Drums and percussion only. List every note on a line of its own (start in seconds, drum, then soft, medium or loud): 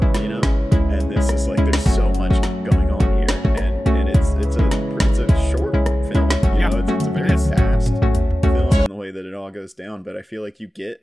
0.02 kick medium
0.14 snare medium
0.14 closed hi-hat medium
0.43 kick medium
0.43 snare loud
0.43 closed hi-hat soft
0.72 kick medium
0.72 closed hi-hat medium
1.00 closed hi-hat medium
1.29 cross-stick medium
1.29 closed hi-hat medium
1.57 closed hi-hat soft
1.73 snare loud
1.86 kick loud
1.86 closed hi-hat medium
2.15 closed hi-hat medium
2.31 kick medium
2.43 snare medium
2.43 closed hi-hat medium
2.72 kick medium
2.72 closed hi-hat soft
3.00 kick medium
3.00 closed hi-hat medium
3.29 snare loud
3.29 closed hi-hat medium
3.45 kick medium
3.57 cross-stick medium
3.57 closed hi-hat medium
3.86 closed hi-hat medium
4.14 kick loud
4.14 closed hi-hat medium
4.43 closed hi-hat medium
4.59 kick medium
4.71 snare medium
4.71 closed hi-hat medium
5.00 kick medium
5.00 snare loud
5.00 closed hi-hat soft
5.29 kick medium
5.29 closed hi-hat medium
5.57 closed hi-hat medium
5.86 cross-stick medium
5.86 closed hi-hat medium
6.15 closed hi-hat soft
6.30 snare loud
6.43 kick loud
6.43 closed hi-hat medium
6.43 high tom medium
6.59 high tom soft
6.72 closed hi-hat medium
6.72 high tom medium
6.88 high tom medium
7.00 closed hi-hat medium
7.00 mid tom medium
7.16 mid tom medium
7.29 closed hi-hat soft
7.29 mid tom medium
7.45 mid tom medium
7.57 kick medium
7.57 closed hi-hat medium
7.57 mid tom medium
7.73 mid tom medium
7.86 closed hi-hat medium
7.86 mid tom medium
8.02 mid tom medium
8.15 closed hi-hat medium
8.15 floor tom medium
8.31 floor tom medium
8.43 closed hi-hat soft
8.43 floor tom loud
8.59 floor tom medium
8.72 kick loud
8.72 closed hi-hat medium
8.72 crash loud
8.72 shaker medium